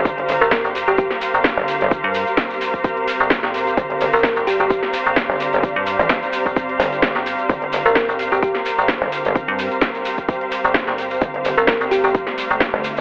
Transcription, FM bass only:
X:1
M:4/4
L:1/16
Q:"Swing 16ths" 1/4=129
K:Gm
V:1 name="FM bass" clef=bass
z3 B,,,2 G,,,2 G,,,2 z2 G,,,2 z3 | z G,,2 z8 G,,,2 G,,,3 | z3 B,,,2 G,,,2 G,,,2 z2 G,,,2 z3 | z G,,2 z4 G,,,3 z3 G,,,2 z |
z3 B,,,2 G,,,2 G,,,2 z2 G,,,2 z3 | z G,,2 z8 G,,,2 G,,,3 | z3 B,,,2 G,,,2 G,,,2 z2 G,,,2 z3 |]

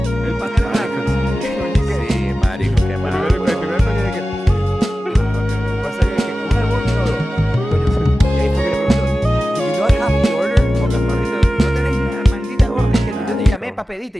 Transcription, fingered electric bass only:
X:1
M:4/4
L:1/16
Q:"Swing 16ths" 1/4=88
K:Db
V:1 name="Fingered electric bass" clef=bass
B,,,3 z3 C,,2 z2 D,,2 C,,2 z A,,, | G,,,3 z3 A,,,2 z2 G,,,2 z2 A,,,2- | A,,,3 z3 A,,,2 B,,,2 z A,,, z F,,, _C,, =C,, | D,,3 z C,,2 B,,, z4 D,, z2 B,,,2- |
B,,,3 z D,,2 C,, z4 B,,,2 z3 |]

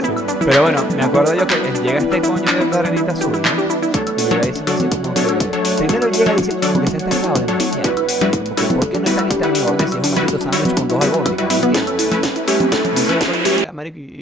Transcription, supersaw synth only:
X:1
M:4/4
L:1/16
Q:1/4=123
K:D
V:1 name="Supersaw synth"
z16 | z16 | [F,DAc] z2 [F,DAc] z2 [F,DAd] z3 [F,DAc]3 [F,DAc]3 | [F,DAc] z2 [F,DAc] z2 [F,DAd] z3 [F,DAc]3 [F,DAc]3 |
[G,EFB] z2 [G,EFB] z2 [G,EFc] z3 [G,EFB]3 [G,EBf]3 | [G,EFB] z2 [G,EFB] z2 [G,EFc] z3 [G,EFB]3 [G,EFB]3 | [A,CEB] z2 [A,CEB] z2 [A,CEc] z [A,CEB] z2 [A,CEB] z2 [A,CEc] z |]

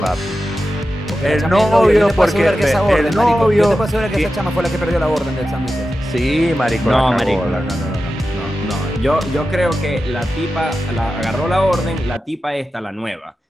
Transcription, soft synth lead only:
X:1
M:4/4
L:1/8
Q:1/4=118
K:G
V:1 name="Soft synth lead"
G2 A2 d2 B2 | A3 G A3 z | c2 c2 _e g e d | c2 d2 c2 z2 |
G2 A2 d2 B2 | B3 e d3 z |]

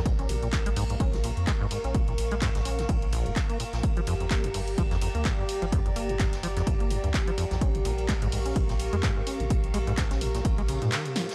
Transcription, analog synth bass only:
X:1
M:4/4
L:1/16
Q:"Swing 16ths" 1/4=127
K:Bb
V:1 name="Analog synth bass" clef=bass
B,,,2 B,,,3 B,,,3 B,,,3 F,, z3 B,,,- | B,,,2 B,,,3 B,,,3 B,,,3 F,,, z3 B,,, | z2 G,,,3 G,,,3 G,,,3 D,, z3 G,,,- | G,,,2 G,,,3 G,,,3 G,,,3 D,, z3 B,,,- |
B,,,2 B,,,3 B,,,3 B,,,3 F,, z3 B,,,- | B,,,2 B,,,3 B,,,3 B,,,3 B,, z4 |]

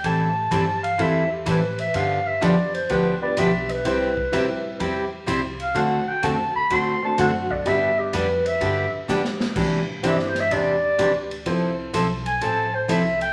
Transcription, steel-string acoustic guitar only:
X:1
M:4/4
L:1/8
Q:"Swing" 1/4=126
K:C
V:1 name="Steel-string acoustic guitar"
[E,G,CEA] z [E,G,CEA] z [E,G,CEA] z [E,G,CEA] z | [D,F,B,DG] z [D,F,B,DG] z [D,F,B,DG] z [D,F,B,DG] z | [C,G,CEG] z [C,G,CEG] z [C,G,CEG] z [C,G,CEG] z | [D,A,C^FA] z [D,A,CFA] z [D,A,CFA] z [D,A,CFA] z |
[D,G,B,DG] z [D,G,B,DG] z [D,G,B,DG] z [D,G,B,DG] z | [C,E,DG] z [C,E,DG] z [C,E,DG] z [C,E,DG] z | [F,CEA] z [F,CEA] z [F,CEA] z [F,CEA] z |]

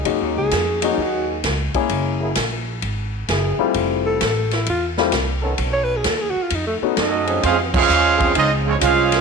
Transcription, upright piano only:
X:1
M:4/4
L:1/8
Q:"Swing" 1/4=130
K:Db
V:1 name="Upright piano"
[A,B,DEG]3 [A,B,DEG] z3 [A,B,D_FA]- | [A,B,D_FA]2 z4 z [=G,=A,CF=F]- | [=G,=A,C_F=F]2 z3 [G,A,C=EF] z2 | z4 z [=A,_CDEG] z2 |
z8 |]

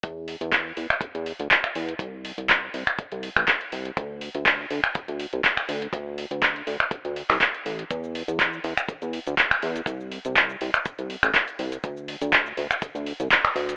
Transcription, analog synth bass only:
X:1
M:4/4
L:1/16
Q:"Swing 16ths" 1/4=122
K:C
V:1 name="Analog synth bass" clef=bass
E,,3 E,,3 E,, z E,, E,, z D,, z2 E,, z | C,,3 C,,3 C,, z2 C,, z A,,, z2 C,, z | D,,3 D,,3 D,, z D,, D,, z C,, z2 D,, z | D,,3 D,,3 D,, z2 D,, z C,, z2 A,,, z |
E,,3 E,,3 E,, z E,, E,, z D,, z2 E,, z | C,,3 C,,3 C,, z2 C,, z A,,, z2 C,, z | D,,3 D,,3 D,, z D,, D,, z C,, z2 D,, z |]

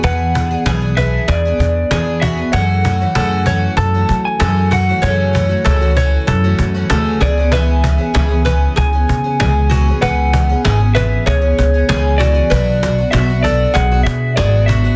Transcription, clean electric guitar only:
X:1
M:4/4
L:1/16
Q:1/4=96
K:F#m
V:1 name="Clean electric guitar"
f4 z2 e2 d6 e2 | f8 a3 g3 f2 | c12 z2 d2 | e8 g8 |
f4 z2 e2 c6 d2- | d4 e2 d2 f2 e2 d2 e2 |]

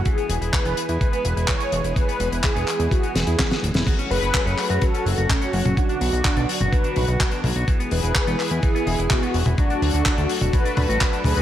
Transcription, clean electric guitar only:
X:1
M:4/4
L:1/16
Q:1/4=126
K:Emix
V:1 name="Clean electric guitar" clef=bass
E, B, E, E E, B, E, E E, B, E, E E, B, E, E | E, B, E, E E, B, E, E E, B, E, E E, B, E, E | F, C F, F F, C F, F F, C F, F F, C F, F | F, D F, F F, D F, F F, D F, F F, D F, F |
E, B, E, E E, B, E, E E, B, E, E E, B, E, E | F, D F, F F, D F, F F, D F, F F, D F, F |]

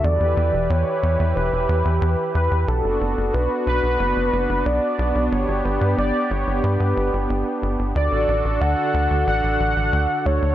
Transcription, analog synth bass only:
X:1
M:4/4
L:1/16
Q:1/4=91
K:Bm
V:1 name="Analog synth bass" clef=bass
E,, E,, E,, E,,, E,, z E,, E,, E,,, E,,, E,, E,, E,, z E,, E,, | B,,, F,,, F,,, F,,, B,,, z B,,, B,,, F,,, F,,, F,,, F,,, B,,, z B,,, B,,, | G,,, G,,, G,,, G,, G,,, z G,,, G,,, G,, G,, G,,, G,,, G,,, z G,,, G,,, | D,, A,,, A,,, A,,, D,, z D,, D,, A,,, A,,, A,,, A,,, D,, z D,, D,, |]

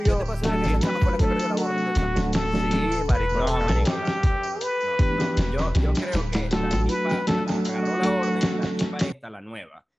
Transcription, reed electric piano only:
X:1
M:4/4
L:1/16
Q:"Swing 16ths" 1/4=79
K:Dmix
V:1 name="Reed electric piano"
z2 [F,A,DF]4 [F,A,DA]4- [F,A,DA] [F,A,DA]2 [F,A,DA]2 z | z8 z2 [E,B,DG] [E,B,DG] z2 [E,B,DG] z | z2 [F,A,DF]4 [F,A,DA]4 [F,A,DA]6 |]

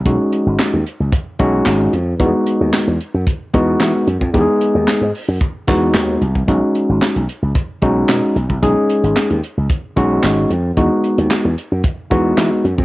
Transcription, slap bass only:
X:1
M:4/4
L:1/16
Q:1/4=112
K:B
V:1 name="Slap bass" clef=bass
B,,, z2 G,,, z D,, z C,, z2 B,,,2 G,,,2 ^E,,2 | E,, z2 D,, z E,, z F,, z2 E,,2 E, z F,, ^E,, | E,, z2 D,, z G,, z F,, z2 E,,2 D,,2 =C,,2 | B,,, z2 G,,, z B,,, z C,, z2 B,,,2 B,, z B,,, =C,, |
B,,, z2 G,,, z D,, z C,, z2 B,,,2 G,,,2 ^E,,2 | E,, z2 D,, z E,, z F,, z2 E,,2 E, z F,, ^E,, |]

